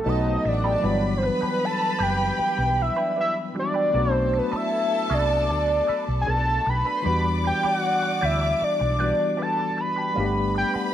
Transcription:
Already playing: analog synth lead A4
0.04 fingered electric bass B1, tine electric piano F#3 A3 B3 D#4 F#4, clean electric guitar D#4 A4 B4, violin section A4 A5
0.09 analog synth lead D#5
0.15 violin section B3 B4
0.24 violin section C4 C5
0.34 violin section D#4 D#5
0.43 fingered electric bass A1, violin section E4 E5, muted clean electric guitar stroke
0.48 analog synth lead D5
0.52 violin section F#4 F#5
0.63 clean electric guitar D#4 A4 B4, violin section G4 G5
0.73 violin section A4 A5
0.81 fingered electric bass G1, tine electric piano E3 G3 B3, clean electric guitar D4 G4, violin section B4 B5
0.85 tine electric piano F#3 D4, clean electric guitar B4
1.17 analog synth lead C5
1.22 analog synth lead B4, muted clean electric guitar stroke
1.41 clean electric guitar D4 G4 B4, muted fingered electric bass stroke
1.65 analog synth lead A5
1.80 muted clean electric guitar stroke
1.99 fingered electric bass F#1, clean electric guitar D4 G4 B4, analog synth lead G5
2.19 muted clean electric guitar stroke
2.38 muted clean electric guitar stroke, muted fingered electric bass stroke
2.58 fingered electric bass B1, muted clean electric guitar stroke
2.82 analog synth lead E5
2.96 clean electric guitar D4 G4 B4
3.16 clean electric guitar D4 G4 B4
3.20 analog synth lead E5
3.54 tine electric piano E3 G3 B3 D4 F#4, muted clean electric guitar stroke
3.59 analog synth lead D5
3.74 clean electric guitar D4 G4 B4
3.92 fingered electric bass B1, tine electric piano F#3 A3 B3, clean electric guitar D4 A4 B4, violin section A4 A5
3.96 tine electric piano D4 F#4
4.12 analog synth lead C5
4.32 muted clean electric guitar stroke
4.38 analog synth lead B4
4.52 clean electric guitar D4 A4 B4, muted fingered electric bass stroke
4.56 analog synth lead E5
4.91 muted clean electric guitar stroke
5.10 fingered electric bass C2, clean electric guitar D4 A4 B4
5.14 analog synth lead D5
5.29 muted clean electric guitar stroke
5.49 fingered electric bass D2, muted clean electric guitar stroke
5.68 muted clean electric guitar stroke
5.87 clean electric guitar D4 A4 B4, muted fingered electric bass stroke
6.07 fingered electric bass B1, muted clean electric guitar stroke
6.21 analog synth lead G#5
6.27 fingered electric bass B1, clean electric guitar D4 A4 B4, analog synth lead A5
6.37 violin section D4 D5
6.47 violin section E4 E5
6.57 violin section F#4 F#5
6.66 fingered electric bass B1, violin section G4 G5, analog synth lead B5, muted clean electric guitar stroke
6.77 violin section A4 A5
6.85 clean electric guitar D4 A4 B4, violin section B4 B5
6.96 violin section C5 C6
7.02 fingered electric bass E2, tine electric piano E3 G3 B3, clean electric guitar D4 G4 B4, violin section D5 D6
7.07 tine electric piano D4 F#4
7.44 analog synth lead G5, muted clean electric guitar stroke
7.63 clean electric guitar D4 G4 B4, analog synth lead F#5, muted fingered electric bass stroke
8.03 muted clean electric guitar stroke
8.21 fingered electric bass D2, clean electric guitar D4 G4 B4, analog synth lead E5
8.41 muted clean electric guitar stroke
8.61 analog synth lead D5, muted clean electric guitar stroke, muted fingered electric bass stroke
8.80 fingered electric bass B1, muted clean electric guitar stroke
8.99 tine electric piano E3 G3 B3 D4 F#4, clean electric guitar D4 G4 B4
9.19 muted clean electric guitar stroke
9.37 clean electric guitar D4 G4 B4
9.42 analog synth lead A5
9.77 analog synth lead B5, muted clean electric guitar stroke
9.96 clean electric guitar D4 G4 B4
10.14 fingered electric bass G1, tine electric piano G3 A3 B3, clean electric guitar D4 F#4 B4, violin section B4 B5
10.18 tine electric piano D4 G4
10.55 analog synth lead G5, muted clean electric guitar stroke
10.74 clean electric guitar D4 F#4 B4, muted fingered electric bass stroke

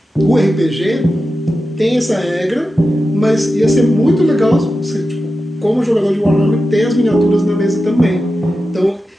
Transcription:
0.16 fm electric piano D#3 A#3 D4 G4, closed hi-hat
0.39 closed hi-hat
0.61 closed hi-hat
0.83 closed hi-hat
1.04 snare, closed hi-hat
1.26 closed hi-hat
1.47 snare, closed hi-hat
1.70 closed hi-hat
1.91 closed hi-hat
2.13 closed hi-hat
2.34 closed hi-hat
2.57 closed hi-hat
2.77 fm electric piano D#3 A#3 D4 G4, snare, closed hi-hat
3.00 closed hi-hat
3.21 closed hi-hat
3.44 closed hi-hat
3.63 fm electric piano D#3 A#3 D4 G4, closed hi-hat
3.87 closed hi-hat
4.08 snare, closed hi-hat
4.30 closed hi-hat
4.52 snare, closed hi-hat
4.74 closed hi-hat
4.95 closed hi-hat
5.18 closed hi-hat
5.39 closed hi-hat
5.61 closed hi-hat
5.82 closed hi-hat
6.04 closed hi-hat
6.25 fm electric piano D#3 A#3 D4 G4, snare, closed hi-hat
6.48 closed hi-hat
6.69 closed hi-hat
6.91 closed hi-hat
7.11 fm electric piano F3 C4 D#4 G#4, closed hi-hat
7.35 closed hi-hat
7.56 closed hi-hat
7.78 closed hi-hat
8.00 snare, closed hi-hat
8.22 closed hi-hat
8.43 snare, closed hi-hat
8.65 closed hi-hat

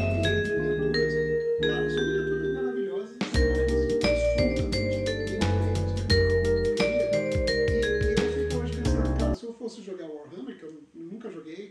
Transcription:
Already playing: upright bass F#1, tine electric piano E3 A3 B3 G#4, vibraphone E5
0.10 shaker
0.23 vibraphone G#4, closed hi-hat, low conga, shaker
0.44 muted upright bass stroke, closed hi-hat, high conga, shaker
0.56 tine electric piano C2 D#3 A#3 D4 F4
0.76 tine electric piano C2 D#3 A#3 D4 G4
0.94 vibraphone A#4
1.59 tine electric piano C2 D#3 A#3 D4 E4
1.63 vibraphone G#4
1.69 tine electric piano F4
1.97 vibraphone G4
3.21 snare
3.32 upright bass C2, tine electric piano A#3 D4 D#4 C5, kick, closed hi-hat, shaker
3.36 vibraphone A#4
3.55 closed hi-hat, shaker
3.67 tine electric piano A#3 D4 D#4 G4, closed hi-hat, shaker
3.89 muted upright bass stroke, closed hi-hat, shaker
4.01 upright bass A#1, vibraphone D5, snare, closed hi-hat, shaker
4.24 closed hi-hat, shaker
4.35 tine electric piano A#3 D4 D#4 G4, vibraphone C5, kick, closed hi-hat, low conga, shaker
4.56 muted upright bass stroke, kick, closed hi-hat, shaker
4.72 upright bass G1, vibraphone C5, closed hi-hat, shaker
4.93 closed hi-hat, shaker
5.06 vibraphone A4, closed hi-hat, shaker
5.27 closed hi-hat, high conga, shaker
5.39 upright bass F#1, tine electric piano A3 E4 B4 G#5, snare, closed hi-hat, shaker
5.62 shaker
5.75 closed hi-hat, low conga, shaker
5.96 closed hi-hat, high conga, shaker
6.07 upright bass F1, tine electric piano G#3 D#4 G4 A#4, vibraphone A#4, kick, closed hi-hat, shaker
6.30 closed hi-hat, shaker
6.42 tine electric piano G#3 D#4 G4 A#4, closed hi-hat, shaker
6.64 muted upright bass stroke, closed hi-hat, shaker
6.77 upright bass A#1, vibraphone D5, snare, closed hi-hat, shaker
6.99 closed hi-hat, shaker
7.11 tine electric piano G#3 D#4 G4 C5, vibraphone C5, closed hi-hat, low conga, shaker
7.32 kick, closed hi-hat, shaker
7.47 upright bass C2, vibraphone A#4, closed hi-hat, shaker
7.68 kick, closed hi-hat, shaker
7.82 vibraphone G#4, closed hi-hat, shaker
8.01 kick, closed hi-hat, high conga, shaker
8.17 upright bass D#2, snare, closed hi-hat, shaker
8.38 shaker
8.50 closed hi-hat, low conga, shaker
8.72 closed hi-hat, high conga, shaker
8.84 upright bass C2, tine electric piano A#3 D4 D#4 C5, kick, closed hi-hat, shaker
9.05 closed hi-hat, shaker
9.18 tine electric piano A#3 D4 D#4 D5, closed hi-hat, shaker

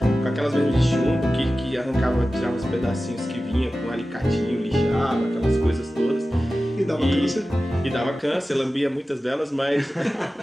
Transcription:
0.03 double bass A1, nylon-string guitar A2 G3 C4 E4
0.52 nylon-string guitar G3 C4 E4
0.72 double bass B1, nylon-string guitar E3
0.91 nylon-string guitar G3 C4 E4
1.07 double bass A1
1.22 double bass B1, nylon-string guitar G3 B3 E4
1.43 double bass C2, nylon-string guitar C3
1.93 double bass C2, nylon-string guitar G3 B3 E4
2.13 double bass C2, nylon-string guitar G2
2.33 nylon-string guitar G3 B3 E4
2.63 double bass G#1, nylon-string guitar F3 C4 D4
2.83 double bass G1, nylon-string guitar G2
3.17 nylon-string guitar F3 C4 D4
3.53 double bass D2, nylon-string guitar D3
3.72 nylon-string guitar F3 C4 D4
4.22 double bass F1, nylon-string guitar F3 A#3 D4 G#4
4.72 double bass F1, nylon-string guitar A#3 D4 G#4
4.92 double bass F1, nylon-string guitar F3
5.11 nylon-string guitar A#3 D4 G#4
5.42 double bass C2, nylon-string guitar A#3 D#4 G4
5.62 double bass D#2, nylon-string guitar D#3
5.95 nylon-string guitar A#3 D#4 G4
6.32 double bass E2, nylon-string guitar A#2
6.50 nylon-string guitar A#3 D#4 G4
7.01 double bass F2, nylon-string guitar F3 A3 C4 F4
7.51 double bass F2, nylon-string guitar A3 C4 F4
7.71 double bass F2, nylon-string guitar C3
7.90 nylon-string guitar A3 C4 F4

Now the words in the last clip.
com aquelas mesmo de chumbo, que, que arrancava, tirava os pedacinhos que vinha com alicatinho, lixava, aquelas coisas todas. E dava câncer. E dava câncer, lambia muitas delas, mas.